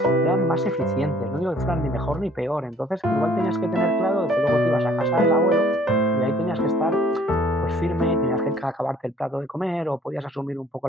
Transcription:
<<
  \new Staff \with { instrumentName = "Grand piano" } { \time 4/4 \key c \major \tempo 4 = 84 b'4 c''2~ c''8 r8 | \key a \minor f'8 e'8 e''8. d''16 d''8. c''16 b'8 d''8 | c''4. g'8 a'4. r8 | }
  \new Staff \with { instrumentName = "Grand piano" } { \time 4/4 \key c \major <c e' g'>4 g,4 c,4 r4 | \key a \minor a,4 <a c' e'>4 b,4 <gis b e'>4 | a,4 <a c' e'>4 e,4 <a c' e'>4 | }
>>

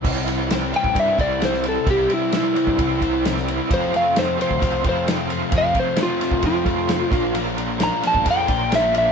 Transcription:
<<
  \new Staff \with { instrumentName = "Electric slide guitar" } { \time 4/4 \key c \mixolydian \tempo 4 = 132 r4. g''8 e''8 d''8 c''8 a'8 | g'8 e'8 e'2 r4 | c''8 f''8 c''8 c''4 c''8 r4 | f''8 c''8 f'4 f'2 |
r4 bes''8 a''8 g''4 e''8 e''8 | }
  \new Staff \with { instrumentName = "Overdriven electric guitar" } { \time 4/4 \key c \mixolydian <c e g c' e'>8 <g c' e'>8 <c e g c' e'>8 <g c' e'>8 <e g c' e'>8 <c e g c' e'>8 <e g c' e'>8 <g c' e'>8 | <c e g c' e'>8 <g c' e'>8 <c e g c' e'>8 <g c' e'>8 <e g c' e'>8 <c e g c' e'>8 <e g c' e'>8 <g c' e'>8 | <f, c f a c' f'>8 <f a c' f'>8 <f, c f a c' f'>8 <f a c' f'>8 <f a c' f'>8 <f, c f a c' f'>8 <f a c' f'>8 <f a c' f'>8 | <f, c f a c' f'>8 <f a c' f'>8 <f, c f a c' f'>8 <f a c' f'>8 <f a c' f'>8 <f, c f a c' f'>8 <f a c' f'>8 <bes, d bes d' f'>8 |
<bes, d bes d' f'>8 <bes d' f'>8 <bes, d bes d' f'>8 <bes d' f'>8 <d bes d' f'>8 <bes, d bes d' f'>8 <d bes d' f'>8 <bes d' f'>8 | }
  \new Staff \with { instrumentName = "Overdriven electric guitar" } { \time 4/4 \key c \mixolydian <c g c' e'>8 <g c' e'>8 <c g c' e'>8 <c g c' e'>8 <c g c' e'>8 <c g c' e'>8 <c g c' e'>8 <g c' e'>8 | <c g c' e'>8 <g c' e'>8 <c g c' e'>8 <c g c' e'>8 <c g c' e'>8 <c g c' e'>8 <c g c' e'>8 <g c' e'>8 | <f, c f a c'>8 <f a c'>8 <c f a c'>8 <f, c f a c'>8 <c f a c'>8 <f, c f a c'>8 <c f a c'>8 <f a c'>8 | <f, c f a c'>8 <f a c'>8 <c f a c'>8 <f, c f a c'>8 <c f a c'>8 <f, c f a c'>8 <c f a c'>8 <bes, f bes d'>8 |
<bes, f bes d'>8 <f bes d'>8 <bes, f bes d'>8 <bes, f bes d'>8 <bes, f bes d'>8 <bes, f bes d'>8 <bes, f bes d'>8 <f bes d'>8 | }
  \new Staff \with { instrumentName = "Picked electric bass" } { \clef bass \time 4/4 \key c \mixolydian c,4.~ c,16 a,,16 g,8 c,4. | c,8 r4 r16 g,16 c,8 c,4. | f,4.~ f,16 d,16 c,8 f,4. | f,8 r4 r16 c,16 f,8 f,4 bes,,8~ |
bes,,4. r16 g,,16 f,8 bes,,4. | }
  \new DrumStaff \with { instrumentName = "Drums" } \drummode { \time 4/4 <cymc bd>8 cymr8 <cymr sn>8 cymr16 bd16 <bd cymr>8 <bd cymr>8 <cymr sn>16 sn16 cymr8 | <bd cymr>8 cymr8 <cymr sn>8 cymr16 bd16 <bd cymr>8 <bd cymr>8 <cymr sn>16 sn16 cymr8 | <bd cymr>8 cymr8 <cymr sn>8 cymr16 bd16 <bd cymr>8 <bd cymr>8 <cymr sn>8 cymr8 | <bd cymr>8 <bd cymr>8 <cymr sn>8 <cymr sn>16 bd16 <bd cymr>8 <bd cymr>8 <cymr sn>8 <bd cymr>8 |
cymr8 cymr8 <cymr sn>8 <cymr sn>16 bd16 <bd cymr>8 <bd cymr>8 <cymr sn>8 cymr8 | }
>>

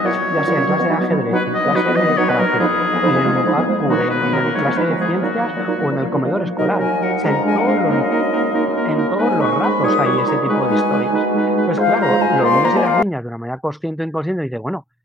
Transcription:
<<
  \new Staff \with { instrumentName = "Flute" } { \time 6/8 \key b \major \tempo 4. = 93 fis''16 r8 e''16 fis''16 e''16 b'16 dis''16 fis''16 dis''16 b'16 r16 | \key ees \minor fis''16 r8 dis''16 fis''16 dis''16 b'16 dis''16 fis''16 dis''16 b'16 r16 | ces'''16 r8 aes''16 ces'''16 aes''16 f''16 aes''16 ces'''16 aes''16 f''16 r16 | bes''16 r8 ges''16 bes''16 ges''16 f''16 aes''16 ces'''16 aes''16 f''16 r16 |
bes''16 r8 ges''16 bes''16 ges''16 d''16 f''16 bes''16 f''16 d''16 r16 | ees''8 aes''8 ges''8 bes''8 aes''16 ges''16 f''8 | ees''2~ ees''8 r8 | aes''8 des'''8 ces'''8 ees'''8 des'''16 ces'''16 bes''8 |
aes''2~ aes''8 r8 | \key f \dorian f''8 bes''8 aes''8 c'''8 bes''16 aes''16 f''8 | }
  \new Staff \with { instrumentName = "Oboe" } { \time 6/8 \key b \major cis''2~ cis''8 r8 | \key ees \minor b'8 dis''8 b'8 dis''8 des''16 b'16 bes'8 | aes'2~ aes'8 r8 | ges'8 ces''8 bes'8 des''8 ces''8 aes'8 |
ges'4. r4. | bes'8 bes'8 bes'8 bes'8 bes'8 bes'8 | bes'8 bes'8 bes'8 bes'8 bes'8 bes'8 | ces''8 ces''8 ces''8 des''8 des''8 des''8 |
ces''8 ces''8 ces''8 ces''8 ces''8 ces''8 | \key f \dorian c''4. d''4. | }
  \new Staff \with { instrumentName = "Clarinet" } { \time 6/8 \key b \major e'16 r8 cis'16 e'16 cis'16 fis16 b16 dis'16 b16 fis16 r16 | \key ees \minor dis'16 r8 b16 dis'16 b16 fis16 b16 dis'16 b16 fis16 r16 | ees'16 r8 ces'16 ees'16 ces'16 aes16 ces'16 ees'16 ces'16 aes16 r16 | ees'16 r8 bes16 ees'16 bes16 aes16 ces'16 ees'16 ces'16 aes16 r16 |
ees'16 r8 bes16 ees'16 bes16 f16 bes16 d'16 bes16 f16 r16 | ees'8 ees'8 ees'8 d'8 d'8 d'8 | ees'8 ees'8 ees'8 ees'8 ees'8 ees'8 | ees'8 ees'8 ees'8 ees'8 ees'8 ees'8 |
ees'8 ees'8 ees'8 ees'8 ees'8 ees'8 | \key f \dorian f'2. | }
  \new Staff \with { instrumentName = "French horn" } { \clef bass \time 6/8 \key b \major fis16 r8 fis16 fis16 fis16 fis16 fis16 fis16 fis16 fis16 r16 | \key ees \minor fis16 r8 fis16 fis16 fis16 fis16 fis16 fis16 fis16 fis16 r16 | f16 r8 f16 f16 f16 f16 f16 f16 f16 f16 r16 | ees16 r8 ees16 ees16 ees16 f16 f16 f16 f16 f16 r16 |
ges16 r8 ges16 ges16 ges16 f16 f16 f16 f16 f16 r16 | ges8 ges8 ges8 aes8 aes8 aes8 | bes8 bes8 bes8 bes8 bes8 bes8 | aes8 aes8 aes8 g8 g8 g8 |
aes8 aes8 aes8 aes8 aes8 aes8 | \key f \dorian aes16 aes16 r16 aes16 aes16 aes16 bes16 bes16 bes16 bes16 r16 bes16 | }
  \new Staff \with { instrumentName = "Bassoon" } { \clef bass \time 6/8 \key b \major ais,16 r8 ais,16 ais,16 ais,16 b,16 b,16 b,16 b,16 b,16 r16 | \key ees \minor b,16 r8 b,16 b,16 b,16 b,16 b,16 b,16 b,16 b,16 r16 | f,16 r8 f,16 f,16 f,16 f,16 f,16 f,16 f,16 f,16 r16 | ges,16 r8 ges,16 ges,16 ges,16 aes,16 aes,16 aes,16 aes,16 aes,16 r16 |
bes,16 r8 bes,16 bes,16 bes,16 bes,16 bes,16 bes,16 bes,16 bes,16 r16 | ees,4~ ees,16 r16 f,4~ f,16 r16 | ges,4~ ges,16 r16 ges,4~ ges,16 r16 | aes,4~ aes,16 r16 bes,4~ bes,16 r16 |
ces4~ ces16 r16 ces4~ ces16 r16 | \key f \dorian aes,16 aes,16 r16 aes,16 aes,16 aes,16 aes,16 aes,16 aes,16 aes,16 r16 aes,16 | }
>>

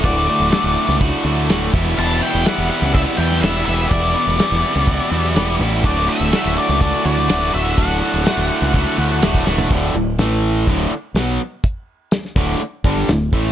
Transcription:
<<
  \new Staff \with { instrumentName = "Lead electric guitar" } { \time 4/4 \key d \major \tempo 4 = 124 d''2 r2 | a''8 g''8 fis''8 fis''8 e''8 g''8 e''8 e''8 | d''2.~ d''8 r8 | d''8 e''4 d''8 d''8 d''4 e''8 |
fis''2. r4 | r1 | r1 | }
  \new Staff \with { instrumentName = "Overdriven electric guitar" } { \clef bass \time 4/4 \key d \major <d, a, d a fis'>8 <d a fis'>8 <a, d a fis'>4 <d, a, d a fis'>8 <d a fis'>8 <a, d a fis'>8 <e, b, e g b e'>8 | <e, b, e g b e'>8 <e g b e'>8 <e g b e'>4 <e, b, e g b e'>8 <e g b e'>8 <e g b e'>8 <e g b e'>8 | <e, b, e g b e'>8 <e g b e'>8 <e g b e'>4 <e, b, e g b e'>8 <e g b e'>8 <e g b e'>8 <e g b e'>8 | <d, a, d a fis'>8 <d a fis'>8 <a, d a fis'>4 <d, a, d a fis'>8 <d a fis'>8 <a, d a fis'>8 <d a fis'>8 |
<d, a, d a fis'>8 <d a fis'>8 <a, d a fis'>4 <d, a, d a fis'>8 <d a fis'>8 <a, d a fis'>8 <d a fis'>8 | <d, a, d>8 <d, a,>8 <a, e a>4 <d, a, d>8 r8 <b, fis b>8 r8 | r4. <d, a, d>8 r8 <g, d g>8 <d, a,>8 <a, e a>8 | }
  \new Staff \with { instrumentName = "Fingered electric bass" } { \clef bass \time 4/4 \key d \major d,,8 r16 d,,16 r16 d,,16 r16 cis,8 r16 d,8 d,,8 e,,8 | e,,8 r16 e,,16 r16 e,,16 r16 cis,8 r16 e,8 e,,8 e,,8 | e,,8 r16 e,,16 r16 e,,16 r16 cis,8 r16 e,8 e,,8 a,,8 | r8. d,,16 r16 d,,16 r16 cis,8 r16 d,8 d,,8 d,,8 |
d,,8 r16 d,,16 r16 d,,16 r16 cis,8 r16 d,8 d,,8 d,,8 | d,,8 d,,8 a,,4 d,,8 r8 b,,8 r8 | r4. d,,8 r8 g,,8 d,,8 a,,8 | }
  \new DrumStaff \with { instrumentName = "Drums" } \drummode { \time 4/4 <bd rb>4 <rb sn>8. sn16 <bd rb>4 <rb sn>8 bd8 | cymc4 <rb sn>8. sn16 <bd rb>8. sn16 <rb sn>4 | <bd rb>4 <rb sn>4 <bd rb>8. sn16 <rb sn>4 | <cymc bd>4 <rb sn>4 <bd rb>8. sn16 <rb sn>16 sn8. |
<bd rb>4 <rb sn>4 <bd rb>4 <rb sn>16 bd16 sn16 tomfh16 | <hh bd>4 <hh sn>4 <hh bd>4 <hh sn>4 | <hh bd>4 <hh sn>16 sn16 bd8 hh8 bd16 sn16 <hh sn>8 bd8 | }
>>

